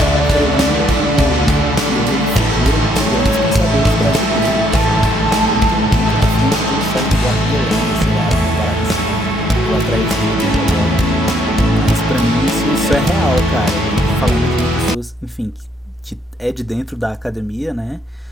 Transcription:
Already playing: A4 D5 F#5
0.00 D2 D3 A3 D4 F#4 D5 B5, kick, tambourine
0.28 D3 A3 D4 F#4, kick, tambourine, crash
0.58 D3 A3 D4 F#4, snare, tambourine, crash
0.73 A3 D4
0.87 D3 A3 D4 F#4, kick, crash
1.03 muted overdriven electric guitar stroke, muted distorted electric guitar stroke
1.17 D2 D3 A3 D4, kick, crash
1.32 A3 D4 F#4
1.47 D2 D3 A3 D4 F#4, kick, tambourine, crash
1.63 muted distorted electric guitar stroke, muted overdriven electric guitar stroke
1.77 D3 A3 D4 F#4, snare, tambourine, crash
2.06 D3 A3 D4 F#4, tambourine, crash
2.20 D4 F#4
2.25 A3 D4
2.35 A1 A2 E3 A3 C#4 A4 E5 A5 C#6, kick, tambourine, crash
2.40 E4
2.66 E3 A3 C#4, kick, tambourine, crash
2.70 E4
2.96 A2 E3 A3 C#4 E4, snare, tambourine, crash
3.00 C#5
3.09 E3 A3
3.25 A2 E3 A3 C#4, kick, crash
3.30 E4
3.41 muted distorted electric guitar stroke, muted overdriven electric guitar stroke
3.54 A1 A2 E3 A3, kick, crash
3.60 E5
3.70 E3 A3 C#4 E4
3.84 A1 A2 E3 A3 C#4, kick, tambourine, crash
3.88 E4
4.00 muted distorted electric guitar stroke, muted overdriven electric guitar stroke, snare
4.13 A2 E3 A3 E5, snare, tambourine, crash
4.18 C#4 E4
4.42 A2 E3 A3 C#4, tambourine, crash
4.47 E4
4.58 E3 A3 C#4 E4
4.63 A3
4.72 A1 A2 E3 A3 C#4 A5, kick, tambourine, crash
4.77 E4
5.03 E3 A3 C#4, kick, tambourine, crash
5.08 E4
5.32 A2 E3 A3 C#4 E4, snare, tambourine, crash
5.48 E3 A3
5.62 A2 E3 A3 C#4 E4, kick, crash
5.77 muted distorted electric guitar stroke, muted overdriven electric guitar stroke
5.91 A1 A2 E3 A3, kick, tambourine, crash
6.06 E3 A3 C#4 E4
6.20 A1 A2 E3 A3 C#4 E4, kick, tambourine, crash
6.36 muted overdriven electric guitar stroke, muted distorted electric guitar stroke, snare
6.51 A2 E3 A3 C#4 E4, snare, tambourine, crash
6.80 A2 E3 A3 C#4 E4, snare, tambourine
6.94 E3 A3 C#4 E4, snare
6.99 A3
7.10 A1 A2 E3 A3 C#4 E4 A4 E5 G#5 C#6, kick, crash
7.27 snare
7.70 A2 E3 A3 C#4 E4 A4, snare, open hi-hat
8.01 A1 A3 C#4 E4 A4, kick
8.30 E2 A2 E3 A3, kick, open hi-hat
8.89 A2 E3 A3 C#4, snare, open hi-hat
8.93 E4 A4
9.21 A3 C#4 E4 A4
9.50 A1 A2 E3 A3 A4 C#5 E5 B5, kick, ride
9.54 C#4 E4 F#4
9.78 E3 A3 C#4 E4, ride
9.83 A3
9.87 E4
10.08 A2 E3 A3 C#4, snare, ride
10.12 E4
10.39 A2 E3 A3 C#4 E4, snare, ride
10.54 kick
10.68 E2 A2 E3 A3 C#4 E4, kick, ride
10.99 A3 B3 C#4 E4, kick, ride
11.28 A2 E3 A3, snare, ride
11.32 C#4 E4
11.58 A1 C#4 E4, kick, ride
11.62 A3
11.88 A1 A2 E3 A3 C#4 E4 A5, kick, ride
12.17 E3 A3 C#4 E4, ride
12.22 A3
12.47 A2 E3 A3 C#4 E4, snare, ride
12.51 E4
12.77 A2 E3 A3 C#4 E4, ride
12.93 kick
13.07 E2 A2 E3 A3 C#4, kick, ride
13.11 E4
13.38 C#4 E4, kick, ride
13.42 A3
13.67 A2 E3 A3 C#4, snare, ride
13.72 E4
13.97 F#1 A3 C#4 E4, kick, ride
14.25 E1 E2 B2 E3 G#3 G#4 B4 E5 B5, kick, ride
14.29 B3 E4 F#4
14.56 B2 E3 B3 E4, ride
14.61 G#3
14.86 E2 B2 E3 G#3 B3 E4, snare, ride

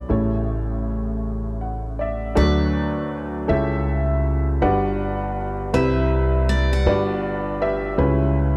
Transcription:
Already playing: B4 C#5 D5
0.09 A1 A2 C#3 G3 E4 A4 C#5
1.61 F#5
1.99 D5 E5
2.35 D2 D3 F#3 A3 D4 F#4 A4 B4 D5
3.48 C#2 C#3 G3 C#4 E4 G4 A4 E5
4.62 G1 G2 G3 D4 F#4 B4 D5 F#5
5.73 C2 C3 G3 C4 E4 B4 E5
6.49 D5
6.73 F#5
6.86 G1 G2 G3 D4 F#4 B4 D5
7.61 G4 B4 E5
7.97 C#2 C#3 G3 C#4 E4 B4

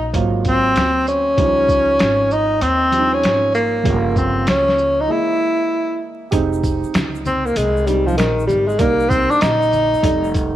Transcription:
Already playing: A#1 F#3 A#3 C#4 D#4 F4
0.13 G#1 F#3 A#3 F4 C5, kick, closed hi-hat
0.45 C4, kick, closed hi-hat, shaker
0.76 D2, snare, closed hi-hat
1.07 C#4, shaker
1.37 C#2 F3 G3 D#4 C5, kick, closed hi-hat
1.68 kick, shaker
1.99 G#1, snare, closed hi-hat
2.31 D#4, shaker
2.61 D#2 C4, closed hi-hat
2.92 F3 G3 D4 C5, closed hi-hat, shaker
2.99 D#4
3.14 C#4
3.23 G#1, snare, closed hi-hat
3.54 A#3, shaker
3.83 G1 C#3 F3 G3 G#3, kick, closed hi-hat
3.91 A#3
4.16 C4, kick, shaker
4.47 C#2 C#4, snare, closed hi-hat
4.68 snare
4.78 shaker
5.01 D#4
5.07 E3 G#3 A#3 E4 D#5
6.31 F1 G#3 C4 D#4 G4, kick, closed hi-hat, shaker
6.53 shaker
6.63 kick, shaker
6.84 muted upright bass stroke, shaker
6.94 C#2, snare, closed hi-hat, low conga, shaker
7.15 shaker
7.25 C4, low conga, shaker
7.46 A#3, shaker
7.56 C2 G#3, closed hi-hat, high conga, shaker
7.77 shaker
7.86 G3 G#3 C4 D#4, closed hi-hat, shaker
8.07 F3, high conga, shaker
8.17 A#1 D#3, snare, closed hi-hat, shaker
8.39 shaker
8.47 G#1 G3, high conga, low conga, shaker
8.68 G#3, shaker
8.78 C2 G3 A#3 D#4 D5, kick, closed hi-hat, shaker
9.00 shaker
9.09 C4, kick, shaker
9.30 D4, muted upright bass stroke, shaker
9.41 A#1 D#4, snare, closed hi-hat, low conga, shaker
9.62 shaker
9.72 low conga, shaker
9.93 muted upright bass stroke, shaker
10.02 F1 G3 A3 D#4 D5, kick, closed hi-hat, high conga, shaker
10.24 shaker
10.34 kick, closed hi-hat, shaker

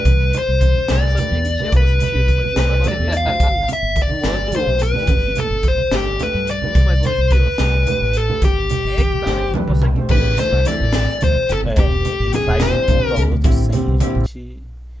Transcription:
Already playing: B4
0.05 C2, kick, closed hi-hat, high conga
0.33 closed hi-hat, low conga
0.38 C5
0.48 C2
0.61 kick, closed hi-hat, high conga
0.76 low conga
0.88 C2 A3 D4, snare, closed hi-hat
0.93 G4 B4 D5
1.05 low conga
1.17 A3 D4 G4 B4, closed hi-hat, low conga
1.32 E2
1.45 closed hi-hat
1.59 A3 D4 G4 B4, low conga
1.72 C2, kick, closed hi-hat, high conga, low conga
1.76 B4
2.00 closed hi-hat, low conga
2.15 C2
2.28 kick, closed hi-hat, low conga
2.44 low conga
2.56 C2 A3 D4 G4 C5, snare, closed hi-hat
2.60 B4
2.72 low conga
2.83 A3 D4 G4 A4, closed hi-hat, high conga, low conga
2.88 D5
2.99 E2
3.12 closed hi-hat
3.17 F5
3.26 A3 D4 G4 C5, low conga
3.40 G1, kick, closed hi-hat, high conga
3.68 closed hi-hat, low conga
3.73 E5
3.83 G1
3.96 kick, closed hi-hat, high conga
4.02 D5
4.10 low conga
4.24 G1 A3 D4 G4 B4, snare, closed hi-hat
4.38 low conga
4.52 A3 D4 G4 B4, closed hi-hat, high conga
4.56 C5
4.67 B1
4.79 B4, closed hi-hat
4.94 A3 D4 G4 D5, low conga
5.07 G1, kick, closed hi-hat, high conga
5.35 A4, closed hi-hat, low conga
5.50 G1
5.63 kick, closed hi-hat, high conga
5.68 C5
5.78 low conga
5.91 G1 A3 D4 G4 A4, snare, closed hi-hat
6.07 low conga
6.19 A3 D4 G4 A4 B4, closed hi-hat, high conga, low conga
6.35 G2
6.47 D5, closed hi-hat
6.62 A3 D4 G4 B4, low conga
6.75 C2, kick, closed hi-hat, high conga
7.03 C5, closed hi-hat, low conga
7.18 C2
7.30 B4, kick, closed hi-hat
7.46 low conga
7.58 C2 A3 D4 G4 B4, snare, closed hi-hat
7.74 low conga
7.86 A3 D4 G4 B4, closed hi-hat, high conga, low conga
8.02 A1
8.13 A4, closed hi-hat
8.28 A3 D4 G4 B4, low conga
8.42 G1 G4, kick, closed hi-hat, high conga
8.58 low conga
8.70 closed hi-hat, low conga
8.85 G1
8.98 kick, closed hi-hat, high conga
9.13 low conga
9.26 G1 A3 D4 G4 C5, snare
9.54 A3 D4 G4 B4 D5, high tom, high conga, low conga
9.68 C2, mid tom
9.82 mid tom
9.96 A3 D4 G4 C5, low conga
10.09 A1 E3 G3 A3 C4 D4 E4 G4 B4, kick, crash, high conga
10.37 E3 A3 D4 A4 C5, closed hi-hat, low conga
10.52 C2
10.65 E3 G3 A3 C4 D4 E4 G4 A4 D5, closed hi-hat, high conga, low conga
10.80 A1, low conga
10.93 G3 C4 E4 G4, snare, closed hi-hat
11.21 D2 C5, closed hi-hat, high conga, low conga
11.36 muted fretless electric bass stroke
11.49 G1 C4 E4 G4 A4, closed hi-hat
11.64 low conga
11.76 E1 G#3 C4 D4 G4, kick, closed hi-hat, high conga
12.05 closed hi-hat, low conga
12.20 G#1
12.33 G#3 C4 D4 G4 G#4, closed hi-hat, high conga, low conga
12.48 E1, low conga
12.60 D3 G3 G#3 C4 D4 E4 G4 C5, snare, closed hi-hat
12.88 G#1 D3 G3 C4 D4, kick, closed hi-hat, high conga, low conga
13.05 A#4, muted fretless electric bass stroke
13.16 D2 C4 D4 G4, closed hi-hat
13.32 low conga
13.43 A1 D3 G3 C4 E4 G4, kick, closed hi-hat, high conga
13.72 D3 G3 C4 G4, closed hi-hat, low conga
13.88 C2
14.00 D3 G3 C4 E4 G4, closed hi-hat, high conga, low conga
14.15 A1, low conga

